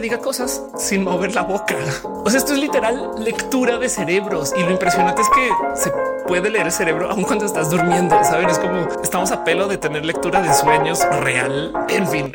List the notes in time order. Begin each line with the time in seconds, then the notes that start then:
0.09 F1
0.40 G#3 A#3 C4 C#4
0.73 F1
1.06 G#3 A#3 C4 C#4
1.37 A#1
1.69 A#2 G#3 A#3 C4
2.04 D#1
2.35 A#2 G#3 A#3 C4
2.67 D#1 D#2
2.99 A#2 G#3 A#3 C4
3.32 D#1
3.64 A#2 G#3 A#3 C4
3.97 A#1
4.29 G#3 A#3 C4 C#4
4.52 C5
4.62 F1
4.67 C#5
4.85 F5
4.94 G#3 A#3 C4 C#4
4.98 G#5
5.17 C6
5.27 F1
5.32 C#6
5.51 A#5
5.59 G#3 A#3 C4 C#4 F5
5.82 C#5
5.93 F1
5.97 C5
6.25 G#3 A#3 C4 C#4
6.58 A#1
6.90 A#2 G#3 A#3 C4
7.22 D#1
7.54 A#2 G#3 A#3 C4
7.78 F4 F5
7.87 D#1
7.92 G4 G5
8.11 G#4 C5 D#5 G#5
8.21 A#2 G#3 A#3 C4 F4 F5
8.44 D#4 A#4 C5 D#5
8.53 D#1
8.85 A#2 G#3 A#3 C4
9.17 A#1 A#2
9.50 G#3 A#3 C4 C#4
9.82 F1
10.14 G#3 A#3 C4 C#4
10.35 G4 G5
10.47 F1 F2 G#4 C#5 F5 G#5
10.67 A#4 C#5 F5 A#5
10.77 G#3 A#3 C4 C#4 G4 G5
11.00 F4 C5 C#5 F5
11.10 F1 F2
11.42 G#3 A#3 C4 C#4
11.74 A#1 A#2
12.07 A#2 G#3 A#3 C4